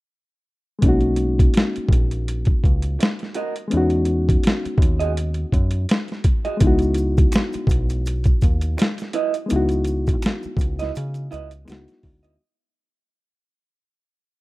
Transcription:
0.79 3.66 G#3 medium
0.79 3.67 A#3 medium
0.79 kick loud
0.79 closed hi-hat medium
0.83 1.47 B1 medium
0.83 3.68 C#4 medium
0.83 3.69 D#4 medium
0.89 3.71 F#4 medium
1.01 closed hi-hat soft
1.16 closed hi-hat medium
1.39 kick medium
1.39 closed hi-hat soft
1.54 snare loud
1.54 closed hi-hat medium
1.76 muted picked electric bass stroke soft
1.76 closed hi-hat soft
1.89 2.55 A#1 medium
1.89 kick medium
1.93 closed hi-hat medium
2.11 closed hi-hat soft
2.28 closed hi-hat medium
2.45 kick medium
2.45 closed hi-hat soft
2.64 2.96 C#2 medium
2.64 kick medium
2.64 closed hi-hat soft
2.82 closed hi-hat soft
2.99 muted clean electric guitar stroke soft
2.99 snare medium
2.99 closed hi-hat medium
3.19 snare soft
3.19 closed hi-hat soft
3.34 3.54 F#4 medium
3.34 3.54 A#4 medium
3.34 3.54 D#5 medium
3.34 closed hi-hat medium
3.56 closed hi-hat soft
3.68 6.55 G#3 medium
3.68 6.56 B3 medium
3.68 closed hi-hat medium
3.72 4.37 E2 medium
3.72 6.57 C#4 medium
3.72 6.58 D#4 medium
3.77 6.60 F#4 medium
3.90 closed hi-hat soft
4.05 closed hi-hat medium
4.29 kick medium
4.29 closed hi-hat soft
4.43 snare loud
4.43 closed hi-hat medium
4.65 muted picked electric bass stroke soft
4.65 closed hi-hat soft
4.78 5.44 D#2 medium
4.78 kick medium
4.82 closed hi-hat medium
5.00 5.12 F#4 medium
5.00 5.12 G#4 medium
5.00 5.11 D#5 medium
5.00 closed hi-hat soft
5.17 closed hi-hat medium
5.34 closed hi-hat soft
5.52 5.85 F#2 medium
5.52 kick medium
5.52 closed hi-hat soft
5.71 closed hi-hat medium
5.89 snare medium
5.89 closed hi-hat medium
6.08 snare soft
6.08 closed hi-hat soft
6.24 kick medium
6.24 closed hi-hat medium
6.45 6.56 F#4 soft
6.45 6.56 G#4 soft
6.45 6.56 D#5 medium
6.45 closed hi-hat soft
6.57 9.44 G#3 medium
6.57 9.45 B3 medium
6.57 kick loud
6.57 closed hi-hat medium
6.57 maracas medium
6.62 7.26 C#2 medium
6.62 9.47 D#4 medium
6.62 9.48 E4 medium
6.67 9.49 F#4 medium
6.79 closed hi-hat soft
6.79 maracas soft
6.94 closed hi-hat medium
6.94 maracas soft
7.17 kick medium
7.17 closed hi-hat soft
7.17 maracas soft
7.32 finger snap medium
7.32 snare loud
7.32 closed hi-hat medium
7.32 maracas medium
7.53 muted picked electric bass stroke soft
7.53 closed hi-hat soft
7.53 maracas soft
7.67 8.33 B1 medium
7.67 kick medium
7.67 maracas soft
7.71 closed hi-hat medium
7.90 closed hi-hat soft
7.90 maracas soft
8.06 closed hi-hat medium
8.06 maracas medium
8.24 kick medium
8.24 closed hi-hat soft
8.24 maracas soft
8.41 8.75 D#2 medium
8.41 kick medium
8.41 closed hi-hat soft
8.41 maracas soft
8.61 closed hi-hat soft
8.61 maracas soft
8.77 finger snap medium
8.77 muted clean electric guitar stroke soft
8.77 closed hi-hat medium
8.77 maracas medium
8.82 snare medium
8.98 snare soft
8.98 closed hi-hat soft
8.98 maracas soft
9.13 9.32 E4 medium
9.13 9.32 B4 medium
9.13 9.33 D#5 medium
9.13 closed hi-hat medium
9.34 closed hi-hat soft
9.34 maracas soft
9.46 11.61 G#3 medium
9.46 11.62 B3 medium
9.46 maracas medium
9.50 10.16 C#2 medium
9.50 11.63 D#4 medium
9.50 11.65 E4 medium
9.50 closed hi-hat medium
9.56 11.66 F#4 medium
9.69 closed hi-hat soft
9.69 maracas soft
9.84 closed hi-hat medium
9.84 maracas soft
10.07 kick medium
10.07 closed hi-hat soft
10.07 maracas soft
10.22 finger snap medium
10.22 snare loud
10.22 closed hi-hat medium
10.22 maracas medium
10.43 muted picked electric bass stroke soft
10.43 maracas soft
10.57 10.90 C#2 medium
10.57 kick medium
10.57 maracas soft
10.61 closed hi-hat medium
10.79 10.91 E4 medium
10.79 10.90 B4 medium
10.79 10.90 D#5 medium
10.79 snare soft
10.79 closed hi-hat soft
10.79 maracas soft
10.94 11.28 C#3 medium
10.94 muted clean electric guitar stroke soft
10.94 closed hi-hat medium
10.94 maracas medium
11.14 closed hi-hat soft
11.14 maracas soft
11.31 11.64 C#2 medium
11.31 11.49 E4 medium
11.31 11.49 B4 medium
11.31 11.49 D#5 medium
11.31 closed hi-hat soft
11.31 maracas soft
11.51 closed hi-hat medium
11.51 maracas soft
11.65 11.86 C#2 medium
11.65 12.38 G#3 medium
11.65 12.39 B3 medium
11.65 12.40 D#4 medium
11.65 12.40 E4 medium
11.65 finger snap medium
11.65 maracas medium
11.70 12.41 F#4 medium
11.70 snare loud
11.70 closed hi-hat medium
11.88 snare soft
11.88 closed hi-hat soft
11.88 maracas soft
12.03 12.36 D2 medium
12.03 kick medium
12.03 open hi-hat soft
12.23 12.35 E4 soft
12.23 12.35 B4 soft
12.23 12.34 D#5 medium
12.23 closed hi-hat soft
12.23 maracas soft

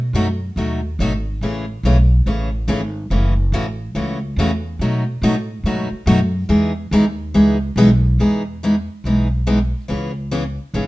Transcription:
0.00 0.13 B2 medium
0.13 0.55 F#2 medium
0.13 0.26 B2 medium
0.13 0.27 F#3 medium
0.13 0.27 A3 medium
0.13 0.27 D#4 medium
0.13 0.27 F#4 medium
0.56 0.98 D#2 medium
0.56 0.79 B2 medium
0.56 0.79 F#3 medium
0.56 0.79 A3 medium
0.56 0.79 D#4 medium
0.56 0.79 F#4 medium
0.99 1.40 G#1 medium
0.99 1.11 B2 medium
0.99 1.11 F#3 medium
0.99 1.12 A3 medium
0.99 1.12 D#4 medium
0.99 1.12 F#4 loud
1.41 1.83 A1 medium
1.41 1.64 C#3 medium
1.41 1.64 E3 medium
1.41 1.64 A3 medium
1.41 1.64 C#4 medium
1.41 1.65 G#4 medium
1.83 2.25 B1 medium
1.83 1.96 C#3 medium
1.83 1.96 E3 medium
1.83 1.96 A3 medium
1.83 1.97 C#4 medium
1.83 1.96 G#4 medium
2.26 2.67 A1 medium
2.26 2.48 C#3 medium
2.26 2.48 E3 medium
2.26 2.48 A3 medium
2.26 2.49 C#4 medium
2.26 2.48 G#4 medium
2.68 3.09 G#1 medium
2.68 2.80 C#3 medium
2.68 2.80 E3 medium
2.68 2.80 A3 medium
2.68 2.80 C#4 medium
2.68 2.81 G#4 medium
3.10 3.52 F#1 medium
3.10 3.33 C#3 medium
3.10 3.33 E3 medium
3.10 3.33 A3 medium
3.10 3.33 C#4 medium
3.10 3.33 F#4 medium
3.52 3.94 A1 medium
3.52 3.65 C#3 medium
3.52 3.65 E3 medium
3.52 3.65 A3 medium
3.52 3.65 C#4 medium
3.52 3.65 F#4 loud
3.95 4.36 C#2 medium
3.95 4.17 C#3 medium
3.95 4.17 E3 medium
3.95 4.17 A3 medium
3.95 4.17 C#4 medium
3.95 4.18 F#4 medium
4.36 4.78 E2 medium
4.36 4.50 C#3 medium
4.36 4.50 E3 medium
4.36 4.50 A3 loud
4.36 4.50 C#4 loud
4.36 4.50 F#4 medium
4.79 5.21 B2 medium
4.79 5.03 B2 medium
4.79 5.03 F#3 medium
4.79 5.03 A3 medium
4.79 5.03 D#4 medium
4.79 5.03 F#4 medium
5.22 5.63 A2 medium
5.22 5.34 B2 medium
5.22 5.35 F#3 medium
5.22 5.35 A3 medium
5.22 5.35 D#4 loud
5.22 5.35 F#4 loud
5.63 5.89 G#2 medium
5.63 5.87 B2 medium
5.63 5.87 F#3 medium
5.63 5.87 A3 medium
5.63 5.87 D#4 medium
5.63 5.88 F#4 medium
5.91 muted upright bass stroke soft
6.06 6.48 F#2 medium
6.06 6.19 B2 medium
6.06 6.19 F#3 loud
6.06 6.19 A3 medium
6.06 6.19 D#4 loud
6.06 6.19 F#4 loud
6.49 6.90 E2 medium
6.49 6.71 E3 medium
6.49 6.71 G#3 medium
6.49 6.71 B3 medium
6.49 6.71 D#4 medium
6.49 6.71 G#4 medium
6.91 7.33 D#2 medium
6.91 7.04 E3 medium
6.91 7.04 G#3 loud
6.91 7.04 B3 medium
6.91 7.04 D#4 medium
6.91 7.04 G#4 loud
7.34 7.75 C#2 medium
7.34 7.56 E3 medium
7.34 7.56 G#3 medium
7.34 7.56 B3 medium
7.34 7.56 D#4 medium
7.34 7.56 G#4 medium
7.76 8.17 B1 medium
7.76 7.88 E3 medium
7.76 7.89 G#3 medium
7.76 7.89 B3 loud
7.76 7.89 D#4 loud
7.76 7.89 G#4 loud
8.19 8.87 E2 medium
8.19 8.41 E3 medium
8.19 8.41 G#3 medium
8.19 8.41 B3 medium
8.19 8.42 D#4 medium
8.19 8.42 G#4 medium
8.63 8.74 E3 medium
8.63 8.74 G#3 medium
8.63 8.74 B3 medium
8.63 8.74 D#4 medium
8.63 8.75 G#4 medium
9.04 9.72 B1 medium
9.04 9.26 E3 medium
9.04 9.27 G#3 medium
9.04 9.27 B3 medium
9.04 9.27 D#4 medium
9.04 9.27 G#4 medium
9.47 9.58 E3 medium
9.47 9.58 G#3 medium
9.47 9.58 B3 medium
9.47 9.58 D#4 medium
9.47 9.58 G#4 medium
9.88 10.57 C#2 medium
9.88 10.10 C#3 medium
9.88 10.10 E3 medium
9.88 10.10 B3 medium
9.88 10.11 C#4 medium
9.88 10.11 G#4 medium
10.31 10.43 C#3 medium
10.31 10.43 E3 medium
10.31 10.43 B3 medium
10.31 10.43 C#4 medium
10.31 10.43 G#4 medium
10.74 10.87 G#1 medium
10.74 10.87 C#3 medium
10.74 10.87 E3 medium
10.74 10.87 B3 medium
10.74 10.87 C#4 medium
10.74 10.87 G#4 medium

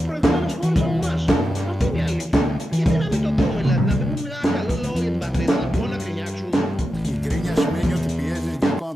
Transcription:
0.23 0.46 E2 medium
0.23 kick loud
0.23 snare loud
0.23 closed hi-hat medium
0.49 closed hi-hat medium
0.63 0.97 E3 medium
0.63 closed hi-hat medium
0.76 kick loud
0.76 closed hi-hat medium
1.02 1.41 E2 medium
1.02 closed hi-hat medium
1.28 kick loud
1.28 snare loud
1.28 closed hi-hat medium
1.41 1.87 G2 medium
1.55 snare soft
1.55 closed hi-hat medium
1.81 kick loud
1.81 closed hi-hat medium
1.94 2.16 E2 medium
2.08 closed hi-hat medium
2.20 closed hi-hat medium
2.33 2.56 D2 medium
2.33 kick medium
2.33 snare loud
2.33 closed hi-hat medium
2.60 closed hi-hat medium
2.72 2.95 E3 medium
2.72 closed hi-hat medium
2.86 kick loud
2.86 closed hi-hat medium
3.11 3.46 D2 loud
3.11 closed hi-hat medium
3.38 kick loud
3.38 snare medium
3.51 3.74 A1 medium
3.65 mid tom medium
3.78 floor tom medium
3.90 4.13 D2 medium
3.90 kick medium
3.90 closed hi-hat medium
4.17 closed hi-hat medium
4.43 4.66 F#2 medium
4.43 snare medium
4.43 closed hi-hat soft
4.69 kick medium
4.69 closed hi-hat medium
4.82 4.93 D2 medium
4.82 closed hi-hat medium
4.95 5.18 F2 medium
4.95 closed hi-hat medium
5.21 5.44 C2 medium
5.21 closed hi-hat soft
5.34 kick medium
5.34 closed hi-hat medium
5.48 snare loud
5.48 closed hi-hat medium
5.61 5.72 C2 medium
5.74 6.43 G2 medium
5.74 kick medium
5.74 closed hi-hat medium
6.00 closed hi-hat medium
6.26 closed hi-hat soft
6.53 6.76 G2 medium
6.53 snare medium
6.53 closed hi-hat medium
6.79 kick medium
6.79 closed hi-hat medium
6.92 7.03 A1 medium
7.05 7.28 D2 medium
7.05 closed hi-hat medium
7.30 7.54 A1 medium
7.30 kick medium
7.30 closed hi-hat medium
7.45 snare soft
7.57 snare loud
7.57 closed hi-hat medium
7.70 7.82 F2 medium
7.83 8.52 E2 medium
7.83 kick medium
7.83 closed hi-hat medium
7.96 closed hi-hat medium
8.09 closed hi-hat medium
8.35 closed hi-hat medium
8.62 8.79 G2 medium
8.62 snare loud
8.62 closed hi-hat soft

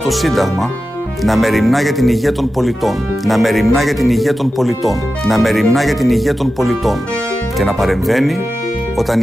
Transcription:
0.09 0.32 C2 loud
0.09 0.57 G3 loud
0.09 0.57 G4 loud
0.09 0.17 A4 medium
0.33 1.01 C3 loud
0.33 0.41 A4 loud
0.58 1.02 F3 medium
0.58 1.02 F4 medium
0.69 0.77 G4 medium
0.94 1.02 F4 medium
1.05 1.17 C2 medium
1.05 1.29 D#3 medium
1.05 1.29 D#4 loud
1.18 1.40 C2 medium
1.18 1.26 G4 medium
1.30 1.74 C3 medium
1.30 1.74 C4 loud
1.53 1.65 F2 loud
1.53 1.61 G4 medium
1.66 1.99 G2 loud
1.77 2.11 D#3 medium
1.77 2.11 D#4 medium
1.77 1.91 A#4 loud
2.01 2.12 C2 loud
2.01 2.10 A4 medium
2.25 2.93 C2 loud
2.25 2.34 A4 medium
2.61 2.69 G4 medium
2.74 3.18 G3 medium
2.74 3.18 G4 medium
2.85 2.93 F4 medium
2.97 3.08 C2 loud
3.08 3.31 G2 medium
3.08 3.17 G4 medium
3.24 3.71 A#3 medium
3.24 3.71 A#4 loud
3.45 3.58 G4 medium
3.57 3.68 C2 medium
3.68 3.80 C2 loud
3.68 3.82 C4 medium
3.68 3.78 A#4 medium
3.68 3.82 C5 loud
3.93 4.16 C2 loud
3.93 4.05 A#3 medium
3.93 4.01 A4 medium
3.93 4.05 A#4 medium
4.17 4.85 C3 medium
4.17 4.25 A4 loud
4.53 4.61 G4 medium
4.67 5.11 C4 medium
4.67 5.11 C5 medium
4.78 4.86 F4 medium
4.90 5.01 C2 loud
5.01 5.24 C2 medium
5.01 5.09 G4 medium
5.14 5.59 D#4 loud
5.14 5.59 D#5 loud
5.37 5.49 F2 medium
5.37 5.45 G4 medium
5.50 5.83 G2 loud
5.62 5.87 F4 medium
5.62 5.70 A#4 medium
5.62 5.87 F5 loud
5.86 5.97 C2 medium
5.86 6.11 D#4 medium
5.86 5.94 A4 medium
5.86 6.11 D#5 medium
6.09 6.78 C2 medium
6.09 6.17 A4 medium
6.46 6.54 G4 medium
6.58 7.03 G3 medium
6.58 7.03 G4 loud
6.70 6.78 F4 medium
6.82 6.93 C2 loud
6.94 7.17 G2 medium
6.94 7.03 G4 medium
7.06 7.51 A#3 loud
7.06 7.51 A#4 loud
7.30 7.38 G4 medium
7.42 7.53 C2 medium
7.52 7.65 C2 medium
7.52 7.77 C4 medium
7.52 7.62 A#4 medium
7.52 7.77 C5 loud
7.77 8.00 C2 loud
7.77 7.88 G3 medium
7.77 7.88 G4 medium
7.77 7.86 A4 medium
8.00 8.70 C3 loud
8.00 9.13 A#3 loud
8.00 8.11 A4 medium
8.00 9.13 A#4 loud
8.38 8.46 G4 medium
8.63 8.71 F4 medium
8.74 8.86 C2 medium
8.87 9.09 C2 medium
8.87 8.95 G4 medium

